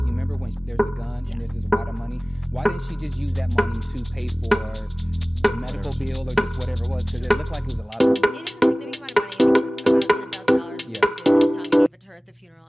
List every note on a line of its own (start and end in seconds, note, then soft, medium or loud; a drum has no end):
0.02 cabasa soft
0.10 3.80 F1 medium
0.10 cabasa medium
0.25 cabasa soft
0.33 cabasa soft
0.48 cabasa soft
0.56 cabasa medium
0.72 cabasa soft
0.79 cross-stick loud
0.79 cabasa soft
1.03 cabasa medium
1.18 cabasa soft
1.26 cabasa soft
1.41 cabasa soft
1.49 cabasa medium
1.65 cabasa soft
1.72 cross-stick loud
1.72 cabasa soft
1.96 cabasa medium
2.11 cabasa soft
2.19 cabasa soft
2.34 cabasa soft
2.42 cabasa medium
2.57 cabasa soft
2.65 cross-stick loud
2.65 cabasa soft
2.89 cabasa medium
3.04 cabasa soft
3.12 cabasa soft
3.27 cabasa soft
3.35 cabasa medium
3.50 cabasa soft
3.58 cross-stick loud
3.58 cabasa soft
3.74 cabasa soft
3.82 7.75 E1 medium
3.82 cabasa medium
3.97 cabasa soft
4.05 cabasa soft
4.20 cabasa soft
4.28 cabasa medium
4.44 cabasa soft
4.51 cross-stick loud
4.51 cabasa soft
4.75 cabasa medium
4.90 cabasa soft
4.98 cabasa soft
5.13 cabasa soft
5.21 cabasa medium
5.37 cabasa soft
5.44 cross-stick loud
5.44 cabasa soft
5.68 cabasa medium
5.83 cabasa soft
5.91 cabasa soft
6.06 cabasa soft
6.14 cabasa medium
6.30 cabasa soft
6.38 cross-stick loud
6.38 cabasa soft
6.53 cabasa soft
6.61 cabasa medium
6.76 cabasa soft
6.84 cabasa soft
6.99 cabasa soft
7.07 cabasa medium
7.23 cabasa soft
7.30 cross-stick loud
7.30 cabasa soft
7.46 cabasa soft
7.54 cabasa medium
7.69 cabasa soft
7.92 closed hi-hat soft
8.00 8.12 C4 medium
8.00 8.12 E4 medium
8.00 8.12 G4 medium
8.00 8.12 B4 medium
8.00 cross-stick soft
8.00 open hi-hat loud
8.16 closed hi-hat medium
8.23 cross-stick loud
8.47 open hi-hat loud
8.62 8.68 C4 medium
8.62 8.68 E4 medium
8.62 8.68 G4 medium
8.62 8.68 B4 medium
8.62 cross-stick medium
8.62 closed hi-hat medium
8.93 open hi-hat loud
9.09 closed hi-hat medium
9.16 cross-stick loud
9.32 closed hi-hat soft
9.40 9.57 C4 medium
9.40 9.57 E4 medium
9.40 9.57 G4 medium
9.40 9.57 B4 medium
9.40 open hi-hat loud
9.55 cross-stick medium
9.55 closed hi-hat medium
9.78 closed hi-hat soft
9.86 9.98 C4 medium
9.86 9.98 E4 medium
9.86 9.98 G4 medium
9.86 9.98 B4 medium
9.86 cross-stick soft
9.86 open hi-hat loud
10.02 closed hi-hat medium
10.10 cross-stick loud
10.33 open hi-hat loud
10.48 10.54 C4 medium
10.48 10.54 E4 medium
10.48 10.54 G4 medium
10.48 10.54 B4 medium
10.48 cross-stick medium
10.48 open hi-hat medium
10.79 open hi-hat loud
10.95 closed hi-hat medium
11.03 cross-stick loud
11.18 closed hi-hat soft
11.26 11.43 D4 medium
11.26 11.43 E4 medium
11.26 11.43 G4 medium
11.26 11.43 B4 loud
11.26 open hi-hat loud
11.41 closed hi-hat medium
11.64 closed hi-hat soft
11.72 11.84 D4 medium
11.72 11.84 E4 medium
11.72 11.84 G4 medium
11.72 11.84 B4 medium
11.72 cross-stick soft
11.72 open hi-hat loud